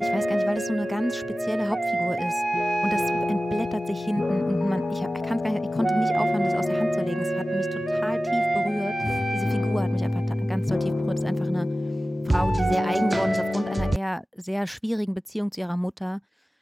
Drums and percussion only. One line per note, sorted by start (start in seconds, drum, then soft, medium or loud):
12.30 kick loud
12.30 shaker medium
12.54 shaker soft
12.72 closed hi-hat medium
12.72 shaker soft
12.95 shaker soft
13.11 finger snap medium
13.11 snare medium
13.11 shaker medium
13.34 shaker soft
13.54 closed hi-hat medium
13.54 shaker soft
13.75 shaker medium
13.92 kick medium
13.92 shaker medium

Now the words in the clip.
Ich weiß gar nicht, weil das so eine ganz spezielle Hauptfigur ist. Und das entblättert sich hinten und man, ich kann es gar nicht, ich konnte nicht aufhören, das aus der Hand zu legen. Es hat mich total tief berührt. Diese Figur hat mich einfach ganz doll tief berührt. Es ist einfach eine Frau, die sehr eigen geworden ist aufgrund einer eher sehr schwierigen Beziehung zu ihrer Mutter.